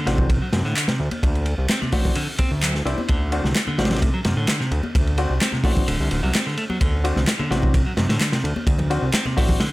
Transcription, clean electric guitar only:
0.07 C3
0.42 F#3
0.53 C3
0.65 D3
0.88 C3
1.69 C4
1.81 C3
1.93 A3
2.16 D3
2.39 C4
2.62 F#3
3.09 D3
3.68 D3
3.79 C3
4.14 F#3
4.25 C3
4.37 D3
4.60 C3
5.41 C4
5.53 C3
5.65 A3
5.88 D3
6.23 F#3
6.34 C4
6.46 D3
6.58 A3
6.70 F#3
6.81 D3
7.39 D3
7.51 C3
7.86 F#3
7.98 C3
8.09 D3
8.33 C3
9.14 C4
9.26 C3
9.37 A3
9.60 D3

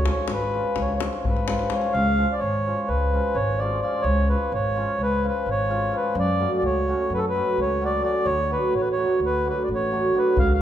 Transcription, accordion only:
0.11 C#5
0.33 B4
0.82 C#5
0.95 C#5
1.14 C#5
1.20 C#5
1.29 B4
1.74 C#5
1.93 F5
2.32 D5
2.40 C#5
2.88 B4
3.35 C#5
3.58 D5
3.82 D5
4.02 C#5
4.29 B4
4.54 C#5
5.03 B4
5.28 B4
5.51 C#5
5.96 B4
6.19 D5
6.58 D5
6.66 C#5
7.14 A4 B4
7.29 B4
7.62 C#5
7.85 D5
8.04 D5
8.26 C#5
8.52 B4
8.76 C#5
8.81 B4
8.92 C#5
9.26 B4
9.49 B4
9.63 D5
9.75 C#5
10.18 B4
10.39 F5
10.54 F5

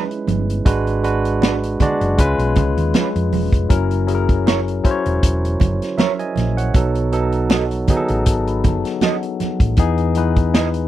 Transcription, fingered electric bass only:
0.28 G1
0.66 G#1
1.81 muted fingered electric bass stroke
2.01 F#1
2.19 C#2
2.38 B1
2.57 C#2
2.77 D#2
3.15 F2
3.33 E1
3.53 F1
3.70 F#1
4.85 muted fingered electric bass stroke
5.06 E1
5.24 E1
5.61 F#1
6.37 A#1
6.75 B1
8.10 A1
8.27 G#1
8.65 F#1
9.41 muted fingered electric bass stroke
9.61 A1
9.78 E2

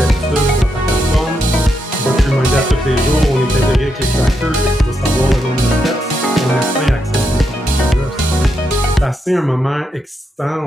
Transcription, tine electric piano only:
Already playing: F#3 B3 F#4
0.87 E3 G#3 A#3 D#4
1.53 E3 G#3 A#3 D#4
2.05 E3 G#3 A#3 E4
2.96 F#3 G#3 B3
3.62 F#3 G#3 B3 D#4
4.14 E3 F#3 G#3 B3
5.05 F#3 A#3 C#4 D#4
5.70 F#3 A#3 C#4 D#4
6.23 F#3 A#3 C#4 G#4
6.49 F#3 A#3 C#4 D#4
7.13 F#3 A#3 B3 D#4
7.79 F#3 A#3 B3 D#4
8.31 F#3 B3 F#4

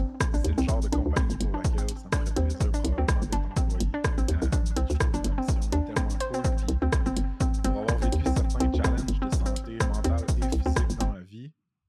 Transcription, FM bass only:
0.34 A#1
0.44 D#2
0.58 C2
0.92 C2
1.06 D2
1.16 C2
1.30 G1
1.40 G1
2.36 D#2
2.84 C2
2.98 D2
3.08 C2
3.22 G1
3.32 G1
3.80 G1
4.18 A#1
4.28 D#2
4.42 C2
4.76 C2
4.90 D2
5.00 C2
5.14 G1
5.24 G1
5.72 D#2
6.68 C2
6.82 D2
6.92 C2
7.06 G1
7.17 G1
7.64 G1
8.02 A#1
8.12 D#2
8.26 C2
8.60 C2
8.74 D2
8.84 C2
8.98 G1
9.08 G1
10.04 D#2
10.52 C2
10.66 D2
10.76 C2
10.90 G1
11.00 G1

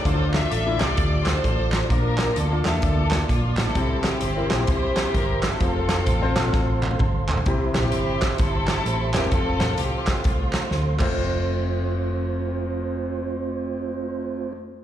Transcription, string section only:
0.05 F4 A4 C5
0.34 A4 E5
0.79 F4 A4 D5
1.25 F4 A4 C5
1.90 D4 F4 A#4
2.36 A4
2.65 A4
2.84 D4 F4 A4
3.30 F4
3.59 C4 E4 A4
4.06 C4 E4 G4
4.69 E4 G4 C5
5.16 A#4
5.45 C4 F4 A4
7.76 C4 E4 G4
8.39 C4 E4 A4
9.14 G4
9.32 C4 F4 A4
9.80 C4 G4
10.26 A3 C4 F4

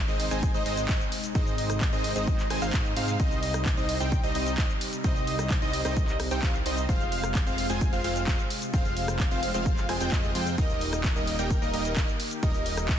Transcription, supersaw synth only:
0.08 G#3 C4 D#4 C5 D#5
0.31 G#3 C4 D#4 C5 G#5
0.54 G#3 C4 D#4 C5 D#5
0.66 G#3 C4 D#4 C5 D#5
0.89 G#3 C4 D#4 D#5
1.35 G#3 C4 D#4 C5 D#5
1.93 G#3 C4 D#4 C5 D#5
2.16 G#3 C4 D#4 C5 D#5
2.50 G#3 C4 D#4 C5 G#5
2.62 G#3 C4 D#4 C5 F5
2.74 G#3 C4 D#4 C5 D#5
2.97 G#3 C4 D#4 C5 F5
3.20 G3 C4 D#4 C5 D#5
3.77 G3 C4 D#4 C5 D#5
4.00 G3 C4 D#4 C5 G5
4.24 G3 C4 D#4 C5 D#5
4.35 G3 C4 D#4 C5 D#5
4.58 G3 C4 D#4 C5 D#5
5.04 G3 C4 D#4 C5 D#5
5.62 G3 C4 D#4 C5 D#5
5.85 G3 C4 D#4 C5 D#5
6.31 G3 C4 D#4 C5 G5
6.43 G3 C4 D#4 C5 F5
6.66 G3 C4 D#4 C5 D#5
6.89 G#3 C4 F4 C5 F5
7.47 G#3 C4 F4 C5 F5
7.70 G#3 C4 F4 C5 G#5
7.93 G#3 C4 F4 C5 F5
8.04 G#3 C4 F4 C5 F5
8.27 G#3 C4 F4 C5 F5
8.74 G#3 C4 F4 C5 F5
9.31 G#3 C4 F4 C5 F5
9.54 G#3 C4 F4 C5 F5
9.89 G#3 C4 F4 C5 G#5
10.01 G#3 C4 F4 C5 G5
10.12 G#3 C4 F4 C5 D#5
10.35 G#3 C4 F4 C5 G5
10.58 G3 A#3 D#4 A#4 D#5
11.16 G3 A#3 D#4 A#4 D#5
11.39 G3 A#3 D#4 A#4 G5
11.62 G3 A#3 D#4 A#4 D#5
11.74 G3 A#3 D#4 A#4 D#5
11.97 G3 A#3 D#4 A#4 D#5
12.43 G3 A#3 D#4 A#4 D#5

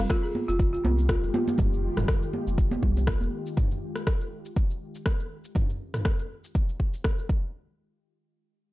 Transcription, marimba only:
0.10 F4
0.23 G#4
0.48 F4
0.59 F4
0.73 F4
0.84 C4
1.09 F4
1.34 F4

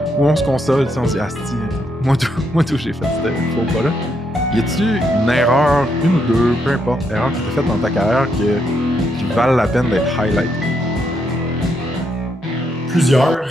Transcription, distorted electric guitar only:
3.02 E2 B2 E3
3.19 B2 E3
3.35 E2 B2 E3
3.68 E2 B2 E3
3.85 B2 E3
4.02 muted distorted electric guitar stroke
4.51 B2 E3
4.68 E2 B2 E3
5.00 E2 B2 E3
5.18 B2 E3
5.33 E2 B2 E3
5.50 B2 E3
5.67 E2 B2 E3
5.84 B2 E3
5.99 E2 B2 E3
6.33 E2 B2 E3
6.49 B2 E3
6.67 muted distorted electric guitar stroke
7.15 B2 E3
7.32 E2 B2 E3
7.65 E2 B2 E3
7.82 B2 E3
7.99 E2 B2 E3
8.16 B2 E3
8.32 E2 B2 E3
8.50 B2 E3
8.66 E2 B2 E3
8.99 E2 B2 E3
9.15 B2 E3
9.33 muted distorted electric guitar stroke
9.81 B2 E3
9.98 E2 B2 E3
10.31 E2 B2 E3
10.47 B2 E3
10.62 E2 B2 E3
10.80 B2 E3
10.96 E2 B2 E3
11.13 B2 E3
11.28 E2 B2 E3
11.61 E2 B2 E3
11.78 B2 E3
11.95 muted distorted electric guitar stroke
12.43 B2 E3
12.60 E2 B2 E3
12.93 E2 B2 E3
13.10 B2 E3
13.26 E2 B2 E3

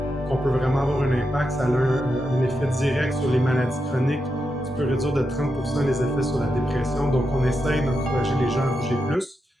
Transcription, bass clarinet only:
0.09 D3
1.10 D3
2.11 C3
3.10 D3
4.10 D3
5.10 C3
6.10 D3
7.11 C3
8.10 D3
9.11 D3

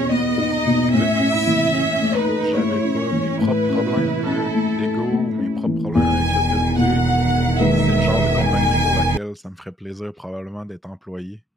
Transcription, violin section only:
Already playing: C#5
0.10 D#5
0.92 E5
2.14 B4
2.55 C#5
3.41 B4
4.26 A4
5.96 G#5
6.78 F#5
7.59 E5
8.41 G#5

